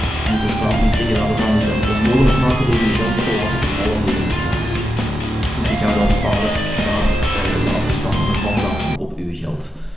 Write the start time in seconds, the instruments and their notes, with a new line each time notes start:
0.03 picked electric bass D1, distorted electric guitar D2 A2 D3, kick, crash
0.26 picked electric bass D1, distorted electric guitar D2 A2, lead electric guitar G5, kick, crash
0.48 picked electric bass D1, distorted electric guitar D2 A2, snare, crash
0.71 picked electric bass D1, distorted electric guitar D2 A2, lead electric guitar F5, kick, crash
0.93 picked electric bass D1, distorted electric guitar D2 A2, lead electric guitar D5, kick, crash
1.15 picked electric bass D1, distorted electric guitar D2 A2, lead electric guitar F5, kick, crash
1.37 picked electric bass D1, distorted electric guitar D2 A2, lead electric guitar D5, snare, crash
1.61 distorted electric guitar D2 A2, lead electric guitar C5, crash
1.83 picked electric bass D1, distorted electric guitar D2 A2 D3, lead electric guitar A4, kick, crash
2.05 picked electric bass D1, distorted electric guitar D2 A2, lead electric guitar C5, kick, crash
2.28 picked electric bass D1, distorted electric guitar D2 A2, lead electric guitar A4, snare, crash
2.50 distorted electric guitar D2 A2, lead electric guitar G#4, kick, crash
2.72 picked electric bass C2, distorted electric guitar C3 G3 C4, lead electric guitar G4, kick, crash
2.95 distorted electric guitar C3 G3, lead electric guitar F4, kick, crash
3.18 picked electric bass F1, distorted electric guitar F2 C3 F3, lead electric guitar G4, snare, crash
3.40 picked electric bass C2, distorted electric guitar F2 C3, lead electric guitar F4, crash
3.62 picked electric bass D1, distorted electric guitar D2 A2 D3, lead electric guitar D4, kick, crash
3.85 picked electric bass D1, distorted electric guitar D2 A2, kick, crash
4.07 picked electric bass D1, distorted electric guitar D2 A2, lead electric guitar D4, snare, crash
4.30 picked electric bass D1, distorted electric guitar D2 A2, lead electric guitar F4, kick, crash
4.52 picked electric bass D1, distorted electric guitar D2 A2, kick, crash
4.75 picked electric bass D1, distorted electric guitar D2 A2, kick, crash
4.97 picked electric bass D1, distorted electric guitar D2 A2, snare, crash
5.20 distorted electric guitar D2 A2, crash
5.43 picked electric bass D1, distorted electric guitar D2 A2 D3, kick, crash
5.65 picked electric bass D1, distorted electric guitar D2 A2, lead electric guitar F5, kick, crash
5.87 picked electric bass D1, distorted electric guitar D2 A2, snare, crash
6.10 distorted electric guitar D2 A2, kick, crash
6.25 lead electric guitar D#5
6.32 picked electric bass G#1, distorted electric guitar G#2 D#3 G#3, kick, crash
6.55 distorted electric guitar G#2 D#3, lead electric guitar D5, kick, crash
6.77 picked electric bass D#1, distorted electric guitar D#2 A#2 D#3, lead electric guitar D#5, snare, crash
7.00 picked electric bass C#2, distorted electric guitar D#2 A#2, lead electric guitar C5, crash
7.22 picked electric bass D1, distorted electric guitar D2 A2 D3, lead electric guitar A4, kick, crash
7.45 picked electric bass D1, distorted electric guitar D2 A2, lead electric guitar D4, kick, crash
7.66 picked electric bass D1, distorted electric guitar D2 A2, snare, crash
7.79 snare
7.89 picked electric bass D1, distorted electric guitar D2 A2, kick, crash
8.12 picked electric bass D1, distorted electric guitar D2 A2, lead electric guitar C6, kick, crash
8.34 picked electric bass D1, distorted electric guitar D2 A2, lead electric guitar A5, kick, crash
8.55 picked electric bass D1, distorted electric guitar D2 A2, lead electric guitar G5, snare, crash
8.79 distorted electric guitar D2 A2, crash